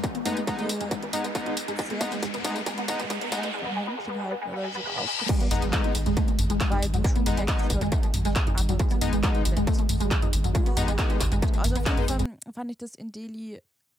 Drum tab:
CC |----------------|----------------|----------------|x---------------|
HH |xxoxxxoxxxoxxxox|xxoxxxoxxxoxxxox|----------------|xxoxxxoxxxoxxxox|
TB |x-xxxxxxx-xxx-xx|x-xxxxxxx-xxx-xx|----------------|xxxxxxxxxxxxxxxx|
CP |----------------|----------------|----------------|----x-------x---|
T2 |--o----o--o--o-o|--o----o--o--o-o|----------------|--o----o--o--o-o|
BD |o---o---o---o---|o-o-o-o-o-o-o-o-|----------------|o---o---o---o---|

CC |----------------|----------------|----------------|
HH |xxoxxxoxxxoxxxox|xxoxxxoxxxoxxxox|xxoxxxoxxxoxxxox|
TB |xxxxxxxxxxxxxxxx|xxxxxxxxxxxxxxxx|xxxxxxxxxxxxxxxx|
CP |----x-------x---|----x-------x---|----x-x-----x---|
T2 |--o----o--o--o-o|--o----o--o--o-o|--o----o--o--o-o|
BD |o---o-o-o---o---|o---o---o---o---|o---o-o-o---o---|